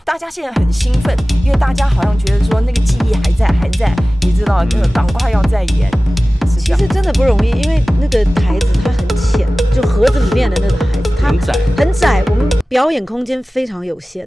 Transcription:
0.56 kick loud
0.56 high conga soft
0.81 0.99 G#1 medium
0.81 open hi-hat medium
0.94 mid tom medium
0.94 open hi-hat soft
0.94 high conga soft
1.05 kick loud
1.18 kick medium
1.18 open hi-hat soft
1.29 1.39 G#1 loud
1.29 open hi-hat medium
1.29 high conga soft
1.43 1.60 G#1 loud
1.54 kick loud
1.67 high conga soft
1.78 1.97 G#1 medium
1.78 open hi-hat medium
1.92 mid tom medium
2.03 kick loud
2.03 high conga soft
2.27 2.45 G#1 loud
2.27 mid tom medium
2.27 open hi-hat medium
2.40 high conga soft
2.51 kick loud
2.76 2.94 G#1 medium
2.76 open hi-hat medium
2.76 high conga soft
2.89 mid tom medium
2.89 open hi-hat soft
3.00 kick loud
3.14 open hi-hat soft
3.14 high conga soft
3.24 3.34 G#1 loud
3.24 open hi-hat medium
3.38 3.55 G#1 loud
3.49 kick loud
3.49 high conga soft
3.62 kick medium
3.73 3.92 G#1 medium
3.73 open hi-hat medium
3.87 mid tom medium
3.87 high conga soft
3.98 kick loud
4.22 4.40 G#1 loud
4.22 open hi-hat medium
4.22 high conga soft
4.46 kick loud
4.60 high conga soft
4.71 4.89 G#1 medium
4.71 open hi-hat medium
4.84 mid tom medium
4.84 open hi-hat soft
4.95 kick loud
4.95 high conga soft
5.09 kick medium
5.09 open hi-hat soft
5.20 5.29 G#1 loud
5.20 open hi-hat medium
5.33 5.50 G#1 loud
5.33 high conga soft
5.44 kick loud
5.68 5.87 G#1 medium
5.68 open hi-hat loud
5.68 high conga soft
5.82 mid tom medium
5.93 kick loud
6.06 high conga soft
6.17 6.36 G#1 loud
6.17 mid tom medium
6.17 open hi-hat medium
6.41 kick loud
6.41 high conga soft
6.66 6.84 G#1 medium
6.66 open hi-hat medium
6.79 mid tom medium
6.79 open hi-hat soft
6.79 high conga soft
6.90 kick loud
7.04 open hi-hat soft
7.15 7.24 G#1 loud
7.15 open hi-hat medium
7.15 high conga soft
7.28 7.45 G#1 loud
7.39 kick loud
7.52 kick medium
7.52 high conga soft
7.63 7.82 G#1 medium
7.63 open hi-hat medium
7.77 mid tom medium
7.88 kick loud
7.88 high conga soft
8.12 8.31 F#1 medium
8.12 open hi-hat medium
8.26 high conga soft
8.37 8.41 G#4 medium
8.37 kick loud
8.37 high conga soft
8.50 8.56 D#4 medium
8.61 8.79 G#1 medium
8.61 8.68 A#4 medium
8.61 open hi-hat medium
8.74 mid tom medium
8.74 open hi-hat soft
8.74 high conga soft
8.85 8.88 A#4 medium
8.85 kick loud
8.99 kick medium
8.99 open hi-hat soft
9.10 9.20 G#1 loud
9.10 9.13 G#4 loud
9.10 open hi-hat medium
9.10 high conga soft
9.23 9.40 G#1 loud
9.34 9.39 G#4 medium
9.34 kick loud
9.48 high conga soft
9.59 9.77 G#1 medium
9.59 9.66 A#4 medium
9.59 open hi-hat medium
9.72 mid tom medium
9.83 9.86 G#4 medium
9.83 kick loud
9.83 high conga soft
10.07 10.26 G#1 loud
10.07 10.12 G#4 loud
10.07 mid tom medium
10.07 open hi-hat medium
10.21 high conga soft
10.32 10.36 G#4 medium
10.32 kick loud
10.45 10.51 D#4 medium
10.56 10.75 G#1 loud
10.56 10.63 A#4 medium
10.56 open hi-hat medium
10.56 high conga soft
10.70 mid tom medium
10.70 open hi-hat soft
10.81 10.83 A#4 medium
10.81 kick loud
10.94 open hi-hat soft
10.94 high conga soft
11.05 11.15 G#1 loud
11.05 11.08 G#4 loud
11.05 open hi-hat medium
11.18 11.35 G#1 loud
11.29 11.34 G#4 medium
11.29 kick loud
11.29 high conga soft
11.43 kick medium
11.54 11.72 G#1 medium
11.54 11.61 A#4 medium
11.54 open hi-hat medium
11.67 mid tom medium
11.67 high conga soft
11.78 11.81 G#4 medium
11.78 kick loud
12.02 12.21 G#1 loud
12.02 12.07 G#4 loud
12.02 open hi-hat medium
12.02 high conga soft
12.27 12.32 G#4 medium
12.27 kick loud
12.40 12.46 D#4 medium
12.40 high conga soft
12.51 12.61 G#1 loud
12.51 12.58 A#4 medium
12.51 open hi-hat medium

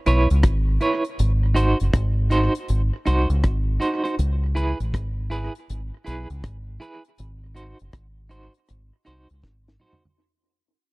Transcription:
0.06 0.27 B1 medium
0.06 0.28 E4 medium
0.06 0.28 B4 medium
0.06 0.28 C#5 medium
0.06 closed hi-hat medium
0.30 0.43 C#2 medium
0.30 closed hi-hat soft
0.43 0.77 G#1 medium
0.43 kick loud
0.43 cross-stick loud
0.43 closed hi-hat medium
0.81 1.02 E4 medium
0.81 1.03 B4 medium
0.81 1.03 C#5 medium
0.81 closed hi-hat medium
1.05 closed hi-hat medium
1.19 1.72 G#1 loud
1.19 closed hi-hat loud
1.54 1.77 D#4 medium
1.54 1.77 F#4 medium
1.54 1.77 C5 medium
1.54 closed hi-hat medium
1.80 1.93 F#1 medium
1.80 closed hi-hat soft
1.94 2.47 G#1 medium
1.94 kick loud
1.94 cross-stick loud
1.94 closed hi-hat medium
2.30 2.52 D#4 medium
2.30 2.52 F#4 medium
2.30 2.53 C5 loud
2.30 closed hi-hat medium
2.55 closed hi-hat medium
2.68 2.90 G#1 medium
2.68 closed hi-hat medium
3.06 3.27 C2 medium
3.06 3.27 D#4 medium
3.06 3.28 F#4 medium
3.06 3.28 C5 medium
3.06 closed hi-hat medium
3.30 3.42 C#2 medium
3.30 closed hi-hat soft
3.44 3.77 G#1 medium
3.44 kick loud
3.44 cross-stick medium
3.44 closed hi-hat medium
3.80 4.02 D#4 medium
3.80 4.02 F#4 medium
3.80 4.03 C5 medium
3.80 closed hi-hat medium
4.04 4.15 D#4 medium
4.04 4.14 F#4 medium
4.04 4.14 C5 medium
4.04 closed hi-hat soft
4.19 4.72 C#2 loud
4.19 closed hi-hat medium
4.55 4.77 E4 medium
4.55 4.77 G#4 medium
4.55 4.77 B4 loud
4.55 closed hi-hat medium
4.80 4.92 A1 medium
4.80 closed hi-hat soft
4.94 5.47 G#1 medium
4.94 kick loud
4.94 cross-stick loud
4.94 closed hi-hat medium
5.30 5.52 E4 medium
5.30 5.52 G#4 loud
5.30 5.53 B4 medium
5.30 closed hi-hat medium
5.55 closed hi-hat medium
5.70 5.90 G#1 medium
5.70 closed hi-hat medium
6.04 6.27 B1 loud
6.04 6.27 E4 medium
6.04 6.27 G#4 medium
6.04 6.27 B4 loud
6.04 closed hi-hat medium
6.30 6.42 C#2 loud
6.30 closed hi-hat soft
6.44 6.77 G#1 medium
6.44 kick loud
6.44 cross-stick loud
6.44 closed hi-hat medium
6.80 7.02 E4 medium
6.80 7.02 G#4 medium
6.80 7.03 B4 medium
6.80 closed hi-hat medium
7.05 closed hi-hat medium
7.18 7.72 G#1 loud
7.18 closed hi-hat medium
7.55 7.77 D#4 medium
7.55 7.77 F#4 medium
7.55 7.77 C5 medium
7.55 closed hi-hat medium
7.79 7.93 F#1 medium
7.79 closed hi-hat soft
7.93 8.47 G#1 medium
7.93 kick loud
7.93 cross-stick loud
7.93 closed hi-hat medium
8.29 8.51 D#4 medium
8.29 8.52 F#4 medium
8.29 8.52 C5 medium
8.29 closed hi-hat medium
8.54 closed hi-hat medium
8.68 8.90 G#1 medium
8.68 cross-stick medium
8.68 closed hi-hat medium
9.05 9.27 C2 medium
9.05 9.27 D#4 medium
9.05 9.27 F#4 medium
9.05 9.28 C5 loud
9.05 closed hi-hat medium
9.30 9.42 C#2 medium
9.30 closed hi-hat soft
9.43 9.76 G#1 medium
9.43 kick loud
9.43 snare medium
9.68 snare medium
9.80 10.02 D#4 medium
9.80 10.02 F#4 medium
9.80 10.02 C5 medium
9.80 mid tom medium
9.93 floor tom loud
10.05 floor tom medium

